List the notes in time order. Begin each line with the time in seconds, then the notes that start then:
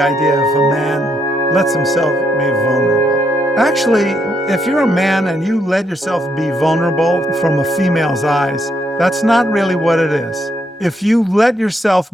Already playing: C#3 F#4 C#5 A#5
0.21 G#4
0.70 F4 D#5 G#5
1.20 C#5
1.70 C5
2.20 F#4 G#5
2.73 G#4
3.30 F4
3.92 F#4 A#4 F#5
6.02 C#3 F4 C#5 G#5